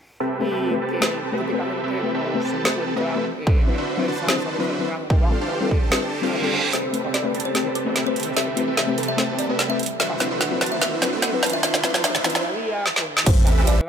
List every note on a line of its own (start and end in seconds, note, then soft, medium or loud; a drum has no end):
0.20 0.49 C4 medium
0.20 0.49 G4 medium
0.20 0.49 A4 medium
0.20 0.49 B4 medium
0.20 0.49 E5 medium
0.40 0.51 A3 medium
0.40 0.51 C4 medium
0.40 0.51 G4 medium
0.40 0.52 B4 medium
0.51 0.79 C4 medium
0.51 0.79 G4 medium
0.51 0.79 A4 medium
0.51 0.79 B4 medium
0.51 0.79 E5 medium
0.71 0.81 A3 medium
0.71 0.81 C4 medium
0.71 0.81 G4 medium
0.71 0.82 B4 loud
0.81 1.30 C4 medium
0.81 1.30 G4 medium
0.81 1.30 A4 medium
0.81 1.30 B4 medium
0.81 1.30 A5 medium
1.01 1.12 A3 medium
1.01 1.12 C4 medium
1.01 1.12 G4 medium
1.01 1.13 C5 loud
1.01 snare loud
1.32 1.50 A3 medium
1.32 1.51 C4 medium
1.32 1.81 C4 medium
1.32 1.81 G4 medium
1.32 1.51 G4 medium
1.32 1.81 A4 medium
1.32 1.81 B4 medium
1.32 1.51 B4 medium
1.32 1.81 E5 medium
1.52 1.62 A3 medium
1.52 1.63 C4 medium
1.52 1.63 G4 medium
1.52 1.63 B4 medium
1.83 2.12 C4 medium
1.83 2.12 G4 medium
1.83 2.12 A4 medium
1.83 2.12 B4 medium
1.83 2.12 E5 medium
2.03 2.14 A3 medium
2.03 2.14 C4 medium
2.03 2.14 G4 medium
2.03 2.15 B4 medium
2.15 2.42 C4 medium
2.15 2.42 G4 medium
2.15 2.42 A4 medium
2.15 2.42 B4 medium
2.15 2.42 E5 medium
2.34 2.44 A3 medium
2.34 2.44 C4 medium
2.34 2.45 G4 medium
2.34 2.45 B4 loud
2.45 2.94 C4 medium
2.45 2.94 G4 medium
2.45 2.94 A4 medium
2.45 2.94 B4 medium
2.45 2.94 A5 medium
2.64 2.75 A3 medium
2.64 2.75 C4 medium
2.64 2.76 G4 medium
2.64 2.76 C5 loud
2.64 snare loud
2.95 3.14 A3 medium
2.95 3.14 C4 medium
2.95 3.25 C4 medium
2.95 3.25 G4 medium
2.95 3.14 G4 medium
2.95 3.25 A4 medium
2.95 3.25 B4 medium
2.95 3.15 B4 medium
2.95 3.25 E5 medium
3.16 3.25 A3 medium
3.16 3.25 C4 medium
3.16 3.25 G4 medium
3.16 3.26 B4 medium
3.47 3.75 D4 medium
3.47 3.75 F#4 medium
3.47 3.75 B4 medium
3.47 3.75 C5 medium
3.47 3.75 E5 medium
3.47 kick loud
3.66 3.77 F#3 medium
3.66 3.77 C4 medium
3.66 3.78 E4 medium
3.66 3.78 B4 medium
3.78 4.06 D4 medium
3.78 4.06 F#4 medium
3.78 4.06 B4 medium
3.78 4.06 C5 medium
3.78 4.06 E5 medium
3.97 4.07 F#3 medium
3.97 4.08 C4 medium
3.97 4.08 E4 medium
3.97 4.08 B4 loud
4.08 4.57 D4 medium
4.08 4.57 F#4 medium
4.08 4.57 B4 medium
4.08 4.57 C5 medium
4.08 4.57 A5 loud
4.27 4.38 F#3 loud
4.27 4.39 C4 medium
4.27 4.39 E4 medium
4.27 4.39 C5 loud
4.27 snare loud
4.59 4.77 F#3 medium
4.59 4.77 C4 medium
4.59 4.89 D4 medium
4.59 4.78 E4 medium
4.59 4.89 F#4 medium
4.59 4.89 B4 medium
4.59 4.78 B4 medium
4.59 4.89 C5 medium
4.59 4.89 E5 medium
4.79 4.88 F#3 medium
4.79 4.88 C4 medium
4.79 4.89 E4 medium
4.79 4.89 B4 medium
5.10 5.39 D4 medium
5.10 5.39 G4 medium
5.10 5.39 A4 medium
5.10 5.39 C5 medium
5.10 5.39 F5 medium
5.10 kick loud
5.29 5.40 G3 medium
5.29 5.41 C4 medium
5.29 5.41 F4 medium
5.29 5.41 A4 medium
5.41 5.69 D4 medium
5.41 5.69 G4 medium
5.41 5.69 A4 medium
5.41 5.69 C5 medium
5.41 5.69 F5 medium
5.61 5.71 G3 medium
5.61 5.71 C4 medium
5.61 5.71 F4 medium
5.61 5.72 A4 loud
5.71 6.20 D4 medium
5.71 6.20 G4 medium
5.71 6.20 A4 medium
5.71 kick medium
5.91 6.02 G3 medium
5.91 6.02 C4 medium
5.91 6.02 F4 medium
5.91 6.03 B4 loud
5.91 snare loud
5.91 reverse cymbal medium
6.22 6.40 G3 medium
6.22 6.40 C4 medium
6.22 6.41 D4 medium
6.22 6.41 F4 medium
6.22 6.41 G4 medium
6.22 6.41 A4 medium
6.22 6.41 C5 medium
6.22 6.41 F5 medium
6.42 6.52 G3 medium
6.42 6.53 C4 medium
6.42 6.51 D4 medium
6.42 6.53 F4 medium
6.42 6.51 G4 medium
6.42 6.51 A4 medium
6.42 6.53 A4 medium
6.42 6.51 C5 medium
6.42 6.51 F5 medium
6.53 6.61 D4 medium
6.53 6.61 G4 medium
6.53 6.61 A4 medium
6.53 6.61 C5 medium
6.53 6.61 F5 loud
6.64 6.71 D4 medium
6.64 6.71 G4 medium
6.64 6.71 A4 medium
6.64 6.71 C5 medium
6.64 6.71 G5 medium
6.73 7.95 A1 loud
6.73 13.22 C3 medium
6.73 9.76 A3 medium
6.73 7.02 C4 medium
6.73 7.02 G4 medium
6.73 9.76 G4 medium
6.73 7.02 A4 medium
6.73 11.39 A4 medium
6.73 7.02 B4 medium
6.73 7.09 C5 medium
6.73 7.02 E5 medium
6.73 snare soft
6.73 closed hi-hat medium
6.73 riser medium
6.93 7.04 A3 medium
6.93 7.04 C4 medium
6.93 7.04 G4 medium
6.93 7.05 B4 medium
6.93 closed hi-hat medium
7.04 7.32 C4 medium
7.04 7.32 G4 medium
7.04 7.32 A4 medium
7.04 7.32 B4 medium
7.04 7.32 E5 medium
7.14 7.41 D5 medium
7.14 snare soft
7.14 closed hi-hat medium
7.24 7.34 A3 medium
7.24 7.34 C4 medium
7.24 7.34 G4 medium
7.24 7.35 B4 loud
7.35 7.84 C4 medium
7.35 7.84 G4 medium
7.35 7.84 A4 medium
7.35 7.84 B4 medium
7.35 7.84 A5 medium
7.35 closed hi-hat soft
7.40 closed hi-hat medium
7.45 7.72 C5 medium
7.54 7.65 A3 loud
7.54 7.65 C4 medium
7.54 7.66 G4 medium
7.54 7.66 C5 loud
7.54 snare soft
7.54 closed hi-hat medium
7.75 8.03 B4 medium
7.75 closed hi-hat medium
7.85 8.03 A3 medium
7.85 8.04 C4 medium
7.85 8.34 C4 medium
7.85 8.34 G4 medium
7.85 8.04 G4 medium
7.85 8.34 A4 medium
7.85 8.34 B4 medium
7.85 8.04 B4 medium
7.85 8.34 E5 medium
7.96 snare medium
7.96 closed hi-hat medium
8.05 8.15 A3 medium
8.05 8.16 C4 medium
8.05 8.16 G4 medium
8.05 8.16 B4 medium
8.05 8.33 C5 medium
8.16 9.17 E1 medium
8.16 closed hi-hat soft
8.20 closed hi-hat medium
8.23 closed hi-hat medium
8.37 8.65 C4 medium
8.37 8.65 G4 medium
8.37 8.65 A4 medium
8.37 8.65 B4 medium
8.37 8.65 E5 medium
8.37 8.73 E5 loud
8.37 snare medium
8.37 closed hi-hat medium
8.56 8.67 A3 medium
8.56 8.67 C4 medium
8.56 8.68 G4 medium
8.56 8.68 B4 medium
8.56 closed hi-hat medium
8.68 8.95 C4 medium
8.68 8.95 G4 medium
8.68 8.95 A4 medium
8.68 8.95 B4 medium
8.68 8.95 E5 medium
8.77 9.05 E5 medium
8.77 snare medium
8.77 closed hi-hat medium
8.87 8.97 A3 medium
8.87 8.97 C4 medium
8.87 8.98 G4 medium
8.87 8.98 B4 loud
8.98 9.47 C4 medium
8.98 9.47 G4 medium
8.98 9.47 A4 medium
8.98 9.47 B4 medium
8.98 9.47 A5 medium
8.98 closed hi-hat soft
9.03 closed hi-hat medium
9.08 9.35 E5 medium
9.17 9.51 E1 medium
9.17 9.28 A3 loud
9.17 9.28 C4 medium
9.17 9.29 G4 medium
9.17 9.29 C5 loud
9.17 snare medium
9.17 closed hi-hat medium
9.39 9.66 D5 medium
9.39 closed hi-hat medium
9.48 9.78 A1 loud
9.48 9.67 A3 medium
9.48 9.67 C4 medium
9.48 9.78 C4 medium
9.48 9.78 G4 medium
9.48 9.67 G4 medium
9.48 9.78 A4 medium
9.48 9.78 B4 medium
9.48 9.68 B4 loud
9.48 9.78 E5 medium
9.59 snare medium
9.59 closed hi-hat medium
9.69 9.78 A3 medium
9.69 9.78 C4 medium
9.69 9.78 G4 medium
9.69 9.79 B4 medium
9.69 9.96 E5 medium
9.79 11.41 F#3 medium
9.79 11.41 E4 medium
9.79 closed hi-hat soft
9.83 closed hi-hat medium
9.86 closed hi-hat medium
10.00 10.28 D4 medium
10.00 10.28 F#4 medium
10.00 10.28 B4 medium
10.00 10.28 C5 medium
10.00 10.36 E5 medium
10.00 10.28 E5 medium
10.00 snare medium
10.00 closed hi-hat medium
10.19 10.30 F#3 medium
10.19 10.31 C4 medium
10.19 10.31 E4 medium
10.19 10.31 B4 medium
10.19 snare medium
10.19 closed hi-hat medium
10.31 10.59 D4 medium
10.31 10.59 F#4 medium
10.31 10.59 B4 medium
10.31 10.59 C5 medium
10.31 10.59 E5 medium
10.41 10.68 F#5 medium
10.41 snare medium
10.41 closed hi-hat medium
10.50 10.60 F#3 medium
10.50 10.61 C4 medium
10.50 10.61 E4 medium
10.50 10.61 B4 loud
10.61 10.80 D4 medium
10.61 10.80 F#4 medium
10.61 10.80 B4 medium
10.61 10.80 C5 medium
10.61 10.80 A5 medium
10.61 snare medium
10.61 closed hi-hat medium
10.66 closed hi-hat medium
10.72 10.80 E5 medium
10.81 11.10 D4 medium
10.81 11.10 F#4 medium
10.81 11.10 B4 medium
10.81 11.10 C5 medium
10.81 11.18 E5 loud
10.81 11.10 E5 medium
10.81 snare medium
10.81 closed hi-hat medium
11.01 11.12 F#3 medium
11.01 11.12 C4 medium
11.01 11.12 E4 medium
11.01 11.13 B4 medium
11.01 snare medium
11.01 closed hi-hat medium
11.13 11.40 D4 medium
11.13 11.40 F#4 medium
11.13 11.40 B4 medium
11.13 11.40 C5 medium
11.13 11.40 E5 medium
11.22 11.50 F#5 medium
11.22 snare medium
11.22 closed hi-hat medium
11.32 11.42 F#3 medium
11.32 11.42 C4 medium
11.32 11.43 E4 medium
11.32 11.43 B4 loud
11.43 12.44 G2 loud
11.43 13.25 G3 medium
11.43 13.25 A3 medium
11.43 11.62 D4 medium
11.43 13.25 F4 medium
11.43 11.62 F4 medium
11.43 11.62 B4 medium
11.43 11.62 C5 medium
11.43 11.62 A5 medium
11.43 snare medium
11.43 closed hi-hat soft
11.46 closed hi-hat medium
11.50 11.62 E5 medium
11.50 closed hi-hat medium
11.63 11.92 D4 medium
11.63 11.92 F4 medium
11.63 11.92 B4 medium
11.63 11.92 C5 medium
11.63 11.92 E5 medium
11.63 11.99 E5 loud
11.63 snare medium
11.63 closed hi-hat medium
11.74 snare medium
11.82 11.93 F3 medium
11.82 11.94 C4 medium
11.82 11.94 E4 medium
11.82 11.94 B4 medium
11.82 snare medium
11.82 closed hi-hat medium
11.94 12.02 D4 medium
11.94 12.02 F4 medium
11.94 12.02 B4 medium
11.94 12.02 C5 medium
11.94 12.02 E5 medium
11.94 snare medium
12.04 12.33 D4 medium
12.04 12.33 F4 medium
12.04 12.33 B4 medium
12.04 12.33 C5 medium
12.04 12.40 E5 loud
12.04 12.33 E5 medium
12.04 snare loud
12.04 closed hi-hat medium
12.15 snare medium
12.23 12.34 F3 medium
12.23 12.35 C4 medium
12.23 12.35 E4 medium
12.23 12.35 B4 medium
12.23 snare medium
12.23 closed hi-hat soft
12.30 closed hi-hat medium
12.35 12.43 D4 medium
12.35 12.43 F4 medium
12.35 12.43 B4 medium
12.35 12.43 C5 medium
12.35 12.43 E5 medium
12.35 snare medium
12.86 snare medium
12.96 snare medium
13.17 snare medium
13.26 13.81 A1 loud
13.26 13.55 C4 medium
13.26 13.55 G4 medium
13.26 13.55 A4 medium
13.26 13.55 B4 medium
13.26 13.63 C5 loud
13.26 13.55 E5 loud
13.26 kick loud
13.26 closed hi-hat medium
13.26 crash loud
13.26 sub drop medium
13.47 closed hi-hat medium
13.58 13.81 C4 medium
13.58 13.81 G4 medium
13.58 13.81 A4 medium
13.58 13.81 B4 medium
13.58 13.81 E5 medium
13.67 13.81 D5 loud
13.67 closed hi-hat medium